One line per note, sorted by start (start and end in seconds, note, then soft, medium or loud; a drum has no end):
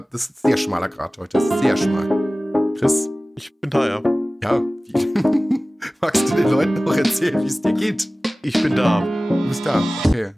0.44 1.28 C4 medium
0.44 1.28 D#4 medium
0.44 1.28 G#4 loud
1.34 1.50 A#3 medium
1.34 1.62 C4 medium
1.34 1.62 D#4 medium
1.34 1.50 G4 medium
1.34 1.63 G#4 medium
1.51 1.79 G#3 medium
1.51 1.79 F4 medium
1.64 1.83 C4 medium
1.64 1.83 D#4 medium
1.64 1.84 G#4 loud
1.81 2.67 G3 medium
1.81 2.67 D#4 medium
2.10 2.28 C4 medium
2.10 2.28 D#4 medium
2.10 2.28 G#4 medium
2.54 2.73 C4 medium
2.54 2.73 D#4 medium
2.54 2.74 G#4 medium
2.84 3.68 A#3 medium
2.84 3.68 D#4 medium
2.84 3.68 G4 loud
3.74 4.02 A#3 medium
3.74 4.02 D#4 medium
3.74 4.03 G4 medium
4.04 4.23 A#3 medium
4.04 4.23 C#4 medium
4.04 4.24 F4 loud
4.50 4.68 A#3 medium
4.50 4.68 C#4 medium
4.50 4.68 F4 medium
4.94 5.13 A#3 medium
4.94 5.13 C#4 medium
4.94 5.14 F4 medium
5.24 6.08 G#3 loud
5.24 6.08 C4 medium
5.24 6.08 D#4 loud
6.14 6.42 G#3 medium
6.14 6.30 A#3 medium
6.14 6.42 C4 medium
6.14 6.42 D#4 medium
6.14 6.30 G4 medium
6.14 snare loud
6.31 6.59 G#3 medium
6.31 6.59 F4 medium
6.44 6.63 G#3 medium
6.44 6.63 C4 medium
6.44 6.64 D#4 loud
6.61 7.47 G3 medium
6.61 7.47 D#4 medium
6.90 7.08 G#3 medium
6.90 7.08 C4 medium
6.90 7.08 D#4 medium
7.05 snare loud
7.34 7.53 G#3 medium
7.34 7.53 C4 medium
7.34 7.54 D#4 medium
7.64 8.48 G3 medium
7.64 8.48 A#3 medium
7.64 8.48 D#4 loud
8.24 cross-stick medium
8.24 snare medium
8.54 8.82 G3 medium
8.54 8.82 A#3 medium
8.54 8.83 D#4 medium
8.54 snare loud
8.71 8.84 G3 medium
8.71 8.84 D#4 medium
8.84 9.03 F3 medium
8.84 9.00 F3 medium
8.84 9.03 A#3 medium
8.84 9.00 C#4 medium
8.84 9.04 C#4 medium
8.84 reverse cymbal medium
9.01 9.87 G#3 medium
9.01 9.87 F4 medium
9.30 9.48 F3 medium
9.30 9.48 A#3 medium
9.30 9.48 C#4 medium
9.74 9.93 F3 medium
9.74 9.93 A#3 medium
9.74 9.94 C#4 medium
10.04 10.13 G#1 loud
10.04 10.13 C3 medium
10.04 10.13 D#3 medium
10.04 10.13 G#3 medium
10.04 10.13 C4 medium
10.04 10.13 D#4 medium
10.04 10.13 D#4 loud
10.04 kick loud
10.04 closed hi-hat medium
10.04 crash loud
10.04 shaker medium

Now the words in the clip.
das ist sehr schmaler Grad heute. Sehr schmal. Chris? Ich bin da, ja. Ja, wie, magst du den Leuten auch erzählen, wie es dir geht? Ich bin da. Du bist da, okay.